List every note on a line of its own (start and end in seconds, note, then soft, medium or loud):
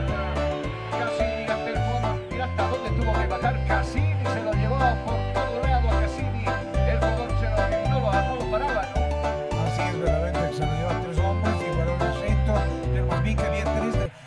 0.08 0.47 D2 medium
0.08 0.34 D3 medium
0.08 0.34 F#4 medium
0.08 0.34 C5 medium
0.35 0.62 D3 medium
0.35 0.45 A3 medium
0.35 0.63 A3 loud
0.35 0.43 A3 medium
0.35 0.63 D4 medium
0.35 0.43 D4 medium
0.35 0.46 F#4 medium
0.35 0.63 F#4 loud
0.35 0.50 A4 medium
0.35 0.50 D5 medium
0.35 0.46 D5 loud
0.35 0.46 A5 medium
0.51 0.63 F#4 medium
0.51 0.62 C5 medium
0.63 1.02 A1 medium
0.63 1.17 A2 medium
0.63 1.03 F#4 medium
0.63 1.03 C5 medium
0.91 1.18 D3 medium
0.91 1.01 A3 medium
0.91 0.99 A3 medium
0.91 1.19 A3 medium
0.91 1.19 D4 medium
0.91 0.99 D4 medium
0.91 1.01 F#4 medium
0.91 1.19 F#4 medium
0.91 1.01 D5 medium
0.91 1.02 A5 loud
1.07 1.19 A4 medium
1.07 1.20 D5 medium
1.19 1.58 D2 medium
1.19 1.46 D3 medium
1.19 1.46 A4 medium
1.19 1.47 E5 loud
1.46 1.74 D3 medium
1.46 1.57 A3 medium
1.46 1.74 A3 medium
1.46 1.54 A3 medium
1.46 1.55 D4 medium
1.46 1.74 D4 loud
1.46 1.57 F#4 medium
1.46 1.75 F#4 loud
1.46 1.73 A4 medium
1.46 1.57 D5 loud
1.46 1.76 E5 loud
1.46 1.57 A5 medium
1.75 2.13 A1 medium
1.75 2.02 G2 loud
1.75 2.15 D5 loud
1.75 2.15 F#5 loud
2.02 2.30 F#2 medium
2.02 2.12 A3 medium
2.02 2.10 A3 medium
2.02 2.10 D4 medium
2.02 2.12 F#4 medium
2.02 2.13 D5 medium
2.02 2.13 A5 loud
2.31 2.84 F2 medium
2.31 2.69 F2 medium
2.31 2.57 F4 medium
2.31 2.57 C5 medium
2.58 2.85 F3 medium
2.58 2.65 A3 medium
2.58 2.85 A3 loud
2.58 2.68 C4 medium
2.58 2.85 C4 loud
2.58 2.65 C4 medium
2.58 2.68 F4 medium
2.58 2.66 F4 medium
2.58 2.86 F4 loud
2.58 2.72 A4 medium
2.58 2.68 C5 medium
2.58 2.74 D5 medium
2.58 2.68 A5 medium
2.74 2.99 F4 medium
2.74 2.99 C5 medium
2.87 3.25 C2 medium
2.87 3.13 A2 loud
3.01 3.27 F4 medium
3.01 3.27 C5 medium
3.13 3.41 B2 medium
3.13 3.21 A3 medium
3.13 3.23 C4 medium
3.13 3.21 C4 medium
3.13 3.23 F4 medium
3.13 3.21 F4 medium
3.13 3.24 C5 loud
3.13 3.24 A5 loud
3.29 3.41 A4 medium
3.29 3.43 D5 medium
3.42 3.80 C2 medium
3.42 3.95 C3 medium
3.42 4.36 G4 medium
3.42 4.36 C5 medium
3.69 3.84 E3 medium
3.69 3.84 G3 medium
3.69 3.76 G3 medium
3.69 3.79 C4 medium
3.69 3.76 C4 medium
3.69 3.84 C4 medium
3.69 3.79 E4 medium
3.69 3.76 E4 medium
3.69 3.83 E4 medium
3.69 3.79 C5 medium
3.69 3.79 G5 medium
3.84 3.97 C4 soft
3.84 3.97 E4 medium
3.97 4.35 G2 medium
3.97 4.50 G2 loud
4.24 4.39 E3 medium
4.24 4.39 G3 medium
4.24 4.32 G3 medium
4.24 4.34 C4 medium
4.24 4.32 C4 medium
4.24 4.40 C4 loud
4.24 4.34 E4 medium
4.24 4.32 E4 medium
4.24 4.38 E4 loud
4.24 4.35 C5 medium
4.24 4.35 G5 medium
4.39 4.53 C4 soft
4.39 4.52 E4 medium
4.52 4.91 C2 medium
4.52 5.05 C3 medium
4.52 5.04 G4 medium
4.52 5.10 C5 medium
4.79 5.06 E3 medium
4.79 5.07 G3 medium
4.79 4.87 G3 medium
4.79 4.89 C4 medium
4.79 5.07 C4 loud
4.79 4.87 C4 medium
4.79 4.90 E4 medium
4.79 4.87 E4 medium
4.79 5.07 E4 loud
4.79 4.90 C5 medium
4.79 4.90 G5 medium
5.08 5.46 G1 medium
5.08 5.61 G2 loud
5.08 5.34 G4 medium
5.08 5.36 D5 medium
5.34 5.62 E3 loud
5.34 5.62 G3 loud
5.34 5.42 G3 medium
5.34 5.45 C4 medium
5.34 5.62 C4 loud
5.34 5.43 C4 medium
5.34 5.45 E4 medium
5.34 5.43 E4 medium
5.34 5.63 E4 loud
5.34 5.61 G4 medium
5.34 5.45 C5 medium
5.34 5.62 C5 medium
5.34 5.45 G5 loud
5.63 6.01 C2 medium
5.63 6.16 C3 medium
5.63 6.58 G4 medium
5.63 6.57 C5 medium
5.90 6.05 E3 medium
5.90 6.05 G3 medium
5.90 5.98 G3 medium
5.90 6.00 C4 medium
5.90 6.06 C4 loud
5.90 5.98 C4 medium
5.90 6.00 E4 medium
5.90 6.04 E4 medium
5.90 5.98 E4 medium
5.90 6.01 C5 medium
5.90 6.01 G5 medium
6.05 6.19 C4 soft
6.05 6.18 E4 medium
6.18 6.57 G1 medium
6.18 6.71 G2 loud
6.45 6.61 E3 loud
6.45 6.61 G3 loud
6.45 6.53 G3 medium
6.45 6.56 C4 medium
6.45 6.61 C4 loud
6.45 6.53 C4 medium
6.45 6.56 E4 medium
6.45 6.54 E4 medium
6.45 6.60 E4 loud
6.45 6.56 C5 medium
6.45 6.56 G5 loud
6.61 6.74 C4 medium
6.61 6.73 E4 medium
6.74 7.12 C2 medium
6.74 7.27 C3 medium
6.74 7.00 G4 medium
6.74 7.00 D5 medium
7.01 7.16 E3 medium
7.01 7.09 G3 medium
7.01 7.16 G3 medium
7.01 7.11 C4 medium
7.01 7.09 C4 medium
7.01 7.17 C4 loud
7.01 7.11 E4 medium
7.01 7.09 E4 medium
7.01 7.15 E4 loud
7.01 7.12 C5 medium
7.01 7.16 C5 loud
7.01 7.16 E5 loud
7.01 7.12 G5 loud
7.17 7.30 C4 soft
7.17 7.29 E4 medium
7.17 7.29 A4 medium
7.17 7.28 D5 medium
7.29 7.68 G1 medium
7.29 7.82 G2 loud
7.29 7.69 G4 medium
7.29 7.69 D5 loud
7.56 7.83 E3 loud
7.56 7.84 G3 loud
7.56 7.64 G3 medium
7.56 7.66 C4 medium
7.56 7.84 C4 loud
7.56 7.64 C4 medium
7.56 7.67 E4 loud
7.56 7.64 E4 medium
7.56 7.84 E4 loud
7.56 7.67 C5 medium
7.56 7.67 G5 medium
7.72 7.85 C5 medium
7.72 7.84 E5 loud
7.85 8.23 C2 loud
7.85 8.38 C3 medium
7.85 8.12 C5 medium
7.85 8.11 G5 loud
8.12 8.27 E3 medium
8.12 8.27 G3 medium
8.12 8.20 G3 medium
8.12 8.22 C4 medium
8.12 8.27 C4 medium
8.12 8.20 C4 medium
8.12 8.22 E4 medium
8.12 8.20 E4 medium
8.12 8.26 E4 loud
8.12 8.38 C5 loud
8.12 8.22 C5 loud
8.12 8.38 G5 loud
8.12 8.23 G5 loud
8.27 8.40 C4 soft
8.27 8.39 E4 medium
8.40 8.79 G1 medium
8.40 8.67 B2 loud
8.40 8.80 E5 loud
8.40 8.80 A5 loud
8.67 8.94 C3 medium
8.67 8.75 G3 medium
8.67 8.77 C4 medium
8.67 8.75 C4 medium
8.67 8.77 E4 medium
8.67 8.75 E4 medium
8.67 8.78 C5 medium
8.67 8.78 G5 loud
8.83 8.95 D5 medium
8.83 8.95 G5 loud
8.95 9.34 D2 medium
8.95 9.22 D3 medium
8.95 9.09 D5 medium
8.95 9.10 F#5 loud
9.11 9.36 D5 medium
9.11 9.36 A5 loud
9.22 9.49 D3 medium
9.22 9.33 A3 medium
9.22 9.30 A3 medium
9.22 9.50 A3 medium
9.22 9.50 D4 loud
9.22 9.30 D4 medium
9.22 9.33 F#4 medium
9.22 9.51 F#4 medium
9.22 9.33 D5 medium
9.22 9.33 A5 medium
9.51 9.89 A1 medium
9.51 10.04 A2 loud
9.51 9.66 D5 loud
9.51 9.65 A5 loud
9.66 10.06 D5 medium
9.66 10.07 F#5 loud
9.78 9.93 D3 loud
9.78 9.88 A3 medium
9.78 9.93 A3 loud
9.78 9.85 A3 medium
9.78 9.93 D4 medium
9.78 9.86 D4 medium
9.78 9.88 F#4 medium
9.78 9.92 F#4 loud
9.78 9.88 D5 medium
9.78 9.89 A5 loud
9.93 10.07 D4 medium
9.93 10.06 F#4 medium
10.06 10.45 D2 medium
10.06 10.32 D3 medium
10.06 10.32 A4 medium
10.06 10.34 E5 loud
10.33 10.48 D3 medium
10.33 10.43 A3 medium
10.33 10.48 A3 medium
10.33 10.41 A3 medium
10.33 10.49 D4 medium
10.33 10.41 D4 medium
10.33 10.44 F#4 loud
10.33 10.47 F#4 loud
10.33 10.60 A4 medium
10.33 10.44 D5 medium
10.33 10.63 D5 loud
10.33 10.44 A5 loud
10.48 10.62 D4 medium
10.48 10.61 F#4 medium
10.62 11.00 A1 medium
10.62 10.88 G2 medium
10.62 11.01 D5 loud
10.62 11.01 F#5 medium
10.88 11.16 F#2 loud
10.88 10.99 A3 medium
10.88 10.96 A3 medium
10.88 10.97 D4 medium
10.88 10.99 F#4 loud
10.88 10.99 D5 medium
10.88 10.99 A5 medium
11.17 11.70 F2 loud
11.17 11.55 F2 loud
11.17 11.43 F4 medium
11.17 11.43 C5 loud
11.44 11.71 F3 medium
11.44 11.71 A3 loud
11.44 11.52 A3 medium
11.44 11.54 C4 medium
11.44 11.71 C4 loud
11.44 11.52 C4 medium
11.44 11.54 F4 medium
11.44 11.72 F4 loud
11.44 11.52 F4 medium
11.44 11.59 A4 medium
11.44 11.54 C5 medium
11.44 11.59 D5 loud
11.44 11.55 A5 loud
11.60 11.86 F4 medium
11.60 11.86 C5 medium
11.72 12.11 C2 medium
11.72 12.25 C3 loud
11.88 11.99 G4 medium
11.88 11.99 C5 medium
11.99 12.26 F3 medium
11.99 12.27 A3 medium
11.99 12.07 A3 medium
11.99 12.09 C4 medium
11.99 12.27 C4 loud
11.99 12.07 C4 medium
11.99 12.09 F4 loud
11.99 12.07 F4 medium
11.99 12.27 F4 loud
11.99 12.10 C5 medium
11.99 12.14 C5 medium
11.99 12.14 E5 medium
11.99 12.10 A5 medium
12.15 12.27 A4 medium
12.15 12.28 D5 medium
12.28 12.66 C2 loud
12.28 12.81 C3 medium
12.28 13.07 G4 medium
12.28 13.07 C5 medium
12.55 12.69 E3 medium
12.55 12.62 G3 medium
12.55 12.70 G3 medium
12.55 12.65 C4 medium
12.55 12.70 C4 medium
12.55 12.62 C4 medium
12.55 12.65 E4 medium
12.55 12.63 E4 medium
12.55 12.69 E4 loud
12.55 12.65 C5 loud
12.55 12.65 G5 loud
12.70 12.83 C4 soft
12.70 12.82 E4 medium
12.83 13.07 B1 medium
12.83 13.09 B2 loud
13.10 13.35 C2 medium
13.10 13.37 C3 medium
13.10 13.18 G3 medium
13.10 13.20 C4 medium
13.10 13.18 C4 medium
13.10 13.20 E4 loud
13.10 13.18 E4 medium
13.10 13.20 C5 medium
13.10 13.21 G5 medium
13.38 13.77 D2 medium
13.38 13.64 D3 medium
13.38 13.78 A3 medium
13.38 13.67 D5 medium
13.65 13.80 D3 medium
13.65 13.75 A3 medium
13.65 13.80 A3 loud
13.65 13.81 D4 medium
13.65 13.81 D4 loud
13.65 13.75 F#4 medium
13.65 13.79 F#4 loud
13.65 13.76 D5 loud
13.65 13.92 E5 medium
13.65 13.76 A5 loud
13.80 13.93 D4 medium
13.80 13.94 D4 soft
13.80 13.93 F#4 medium
13.93 14.06 A1 medium
13.93 14.06 B2 loud
13.93 14.06 D4 medium
13.93 14.06 D5 medium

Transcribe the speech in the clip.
eh, Cassini hasta el fondo, mira hasta dónde tuvo que bajar Cassini, se lo llevó por todo lado a Cassini, el jugador Zenobio, y no lo, no lo paraba, ¿no? Así es, verdaderamente se lo lleva a tres hombres y bueno, al centro, pero más bien que había tres, de-